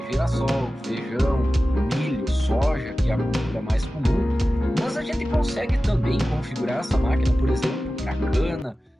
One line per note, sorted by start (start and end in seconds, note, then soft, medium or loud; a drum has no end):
0.00 0.30 C#5 medium
0.00 0.30 C#6 medium
0.13 0.61 A#1 loud
0.13 closed hi-hat medium
0.32 0.79 C#3 medium
0.32 0.80 G#3 medium
0.32 0.80 A#3 medium
0.32 0.80 C4 medium
0.32 0.81 F4 medium
0.32 0.47 C#5 medium
0.32 0.47 C#6 medium
0.48 snare loud
0.48 closed hi-hat medium
0.84 1.17 C#3 medium
0.84 1.18 G#3 medium
0.84 1.18 A#3 medium
0.84 1.18 C4 medium
0.84 1.19 F4 medium
0.84 closed hi-hat medium
1.19 1.80 C2 loud
1.19 1.71 D#3 medium
1.19 1.72 G3 medium
1.19 1.72 A#3 medium
1.19 1.73 C4 loud
1.19 1.72 C4 medium
1.19 1.73 G4 loud
1.19 1.73 C5 medium
1.19 kick loud
1.19 closed hi-hat loud
1.54 kick loud
1.54 closed hi-hat medium
1.74 2.22 D#3 medium
1.74 2.22 G3 medium
1.74 1.89 A#3 medium
1.74 2.23 A#3 medium
1.74 2.23 C4 medium
1.74 2.23 G4 loud
1.74 1.89 A#4 medium
1.91 2.24 C4 medium
1.91 2.24 C5 medium
1.91 snare loud
1.91 closed hi-hat medium
2.13 muted upright bass stroke soft
2.27 2.57 C2 medium
2.27 2.94 D#4 medium
2.27 2.95 D#5 medium
2.27 closed hi-hat medium
2.48 2.95 D#3 medium
2.48 2.95 G3 medium
2.48 2.95 A#3 medium
2.48 2.96 C4 medium
2.48 2.96 G4 loud
2.62 kick medium
2.62 closed hi-hat medium
2.98 3.46 A#1 loud
2.98 3.30 C4 medium
2.98 3.31 C5 medium
2.98 kick loud
2.98 closed hi-hat medium
3.17 3.98 D#3 medium
3.17 3.99 G3 medium
3.17 3.99 A#3 medium
3.17 3.99 C4 medium
3.17 4.00 G4 loud
3.34 snare loud
3.34 closed hi-hat medium
3.70 kick loud
3.70 closed hi-hat medium
4.03 4.65 C#2 loud
4.03 4.56 C#3 loud
4.03 4.56 G#3 medium
4.03 4.57 A#3 medium
4.03 4.59 A#3 loud
4.03 4.57 C4 medium
4.03 4.58 F4 loud
4.03 4.59 A#4 medium
4.03 kick loud
4.03 closed hi-hat medium
4.40 kick loud
4.40 closed hi-hat medium
4.61 5.08 C#3 medium
4.61 5.09 G#3 medium
4.61 4.75 G#3 medium
4.61 5.09 A#3 medium
4.61 5.09 C4 medium
4.61 5.10 F4 loud
4.61 4.75 G#4 medium
4.77 5.09 A#3 medium
4.77 5.10 A#4 medium
4.77 snare loud
4.77 closed hi-hat medium
4.99 muted upright bass stroke soft
5.12 5.43 C#2 medium
5.12 5.44 A#3 medium
5.12 5.45 A#4 medium
5.12 closed hi-hat medium
5.30 5.79 C#3 loud
5.30 5.79 G#3 medium
5.30 5.79 A#3 medium
5.30 5.80 C#4 medium
5.30 5.80 F4 loud
5.30 kick loud
5.48 6.02 C#4 medium
5.48 6.02 C#5 medium
5.48 closed hi-hat medium
5.69 kick loud
5.69 snare soft
5.84 6.32 A#1 loud
5.84 kick loud
5.84 closed hi-hat medium
6.03 6.51 C#3 loud
6.03 6.51 G#3 medium
6.03 6.51 A#3 medium
6.03 6.52 C4 medium
6.03 6.17 C#4 medium
6.03 6.52 F4 medium
6.03 6.18 C#5 medium
6.20 snare loud
6.20 closed hi-hat medium
6.56 6.89 C#3 medium
6.56 6.89 G#3 medium
6.56 6.89 A#3 medium
6.56 6.90 C4 medium
6.56 6.90 F4 medium
6.56 closed hi-hat medium
6.91 7.51 C2 loud
6.91 7.43 D#3 medium
6.91 7.43 G3 medium
6.91 7.44 A#3 medium
6.91 7.45 C4 loud
6.91 7.44 C4 medium
6.91 7.44 G4 loud
6.91 7.45 C5 medium
6.91 kick loud
6.91 closed hi-hat medium
7.25 kick loud
7.25 closed hi-hat medium
7.46 7.94 D#3 loud
7.46 7.94 G3 medium
7.46 7.94 A#3 medium
7.46 7.61 A#3 medium
7.46 7.95 C4 medium
7.46 7.95 G4 loud
7.46 7.62 A#4 medium
7.63 7.95 C4 medium
7.63 7.95 C5 medium
7.63 snare loud
7.63 closed hi-hat loud
7.84 muted upright bass stroke soft
7.98 8.29 C2 medium
7.98 8.62 D#4 medium
7.98 8.62 D#5 medium
7.98 closed hi-hat medium
8.19 8.62 D#3 medium
8.19 8.62 G3 medium
8.19 8.62 A#3 medium
8.19 8.62 C4 medium
8.19 8.62 G4 loud
8.33 kick medium
8.33 closed hi-hat medium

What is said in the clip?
girassol, feijão, milho, soja, que é a cultura mais comum, mas a gente consegue também configurar essa máquina, por exemplo, para cana.